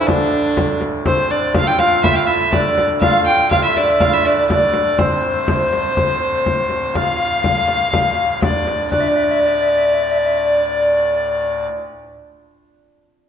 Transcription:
Already playing: D2 A2 E3
0.00 E4
0.07 D3 D4, frame drum
0.57 frame drum
0.81 frame drum
1.06 D2 A2 C4 C5, frame drum
1.30 D4 D5, frame drum
1.54 F4 F5, frame drum
1.64 G4 A4 G5
1.79 F4 F5, frame drum
2.03 E4 E5, frame drum
2.12 F5 G5
2.17 F4
2.27 E4 E5, frame drum
2.51 D4 D5, frame drum
2.78 frame drum
3.00 F4 F5, frame drum
3.21 A4
3.26 G4 G5, frame drum
3.51 F4 F5, frame drum
3.63 E4 E5
3.76 D4 D5, frame drum
4.00 F4 E5 F5, frame drum
4.06 F5
4.12 E4 E5
4.24 D4 D5
4.42 E4
4.49 D4 D5, frame drum
4.74 D5, frame drum
4.98 D2 A2 C4 C5, frame drum
5.24 frame drum
5.48 frame drum
5.73 frame drum
5.97 frame drum
6.22 frame drum
6.46 frame drum
6.70 frame drum
6.94 F4 F5, frame drum
7.20 frame drum
7.44 frame drum
7.68 frame drum
7.93 frame drum
8.42 D4 D5, frame drum
8.67 frame drum
8.91 D2 A2 D4 D5, frame drum
9.00 E5
9.09 D5
9.16 E5
9.24 D5
9.31 E5
9.40 D5
9.47 E5
9.54 D5
9.62 E5
9.70 D5
9.77 E5
9.86 D5
9.94 E5
10.03 D5
10.11 E5
10.19 D5
10.26 E5
10.34 E5
10.38 D5

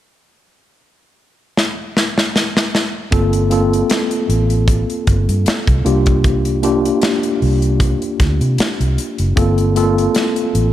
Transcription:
1.57 snare
1.97 snare
2.18 snare
2.36 snare
2.57 snare
2.75 snare
3.11 G1 A#3 C4 F4 A4, kick, closed hi-hat
3.33 closed hi-hat
3.50 A#3 C4 F4 A4, closed hi-hat
3.73 closed hi-hat
3.90 snare, closed hi-hat
4.11 closed hi-hat
4.29 A1, closed hi-hat
4.50 closed hi-hat
4.68 kick, closed hi-hat
4.90 closed hi-hat
5.07 G1, kick, closed hi-hat
5.28 G2, closed hi-hat
5.46 muted fingered electric bass stroke, snare, closed hi-hat
5.67 C2, kick, closed hi-hat
5.85 C2 A#3 D4 F4 G4, closed hi-hat
6.06 kick, closed hi-hat
6.24 kick, closed hi-hat
6.45 closed hi-hat
6.63 A#3 D4 F4 G4, closed hi-hat
6.85 closed hi-hat
7.02 snare, closed hi-hat
7.23 closed hi-hat
7.42 C2, open hi-hat
7.62 closed hi-hat
7.80 kick, closed hi-hat
8.02 closed hi-hat
8.20 D2, kick, snare, closed hi-hat
8.41 C3, closed hi-hat
8.58 muted fingered electric bass stroke, snare, closed hi-hat
8.80 C2, closed hi-hat
8.98 closed hi-hat
9.18 F#1, closed hi-hat
9.36 G1 A#3 C4 F4 A4, kick, closed hi-hat
9.58 closed hi-hat
9.75 A#3 C4 F4 A4, closed hi-hat
9.98 closed hi-hat
10.15 snare, closed hi-hat
10.36 closed hi-hat
10.55 A1, closed hi-hat

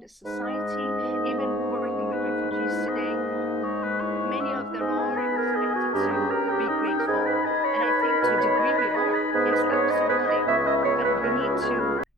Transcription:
0.24 G#2 G#3 D#4 B4
0.43 D#5
0.63 D#4
0.82 C#4
1.01 B3 D#4
1.20 A#3
1.38 G#3 D#4 C#5
1.58 B3
1.76 A#3 C#4
1.95 G#3
2.13 B3 D#4 B4
2.32 A#3
2.51 G#2 G#3 D#4 B4
2.70 E4
2.87 B3 D#4 D#5
3.06 A#3
3.25 D#4
3.63 G#3 C#5
3.83 B4
4.00 E4 C#5
4.39 G#3 C#4 E5
4.71 E4
4.79 G#2 B3 D#4 D#5 G#5
4.98 G#4 G#5
5.17 B4 B5
5.36 A#4 G#5
5.55 G#4 D#5
5.74 F#4 G#5
5.93 G2 C#4 G4 D#5 A#5
6.11 G#4 G5
6.30 A#4 A#5
6.49 G4 G5
6.67 D#4 D#5
6.87 G5
6.99 A#4
7.07 G#2 D#4 G#4 G#5 B5
7.26 B4 B5
7.45 D#5 G#5
7.64 C#5 B5
7.82 B4 G#5
8.02 A#4 B5
8.21 B2 B4 G#5
8.38 C#5 B5
8.58 D#5 G#5
8.77 B4 B5
8.95 G#4 G#5
9.14 B5
9.32 G#2 B3 B4 G#5 D#6
9.51 D#4 B4 D#5 B5
9.71 G#2 B3 C#5 G#5 D#6
9.89 D#4 D#5 B5
10.09 G#2 B3 B4 G#5 D#6
10.27 D#4 D#5 B5
10.47 C#2 B3 E5 G#5 C#6
10.65 C#4 D#5 E5 B5
10.83 C#2 B3 C#5 G#5 C#6
11.02 C#4 B4 E5 B5
11.21 C#2 B3 A#4 G#5
11.25 C#6
11.41 C#4 G#4 E5 B5
11.53 F#4
11.60 C#2 B3 F4 G#5 C#6
11.79 C#4 G#4 F5 B5
11.98 C#2 B3 B4 G#5 C#6

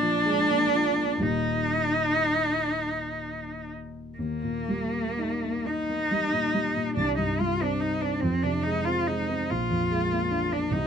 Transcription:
Already playing: A#2 D4
0.02 F3
0.26 G#3
0.50 A#3
0.73 F4
0.98 A#3
1.18 D#1 D#2 G3 A#3 D#4
1.22 D#4
4.18 D#2 A#3
4.43 A#2
4.68 G3
4.93 A#3
5.19 D#4
5.43 A#3
5.66 D#4
5.90 A#3
6.11 G3
6.32 A#2
6.54 G3
6.75 A#2
6.96 C2 D4
7.18 G2 D#4
7.40 G3 F4
7.61 C4 D4
7.80 D#4
8.01 C4 D4
8.20 F2 C4
8.43 C3 D4
8.63 G#3 D#4
8.85 C4 F4
9.07 G#3 D#4
9.29 C4
9.50 A#1 F4
9.70 F2
9.91 G#3
10.11 A#3
10.31 D4
10.51 A#3 D4
10.71 C2 D#4

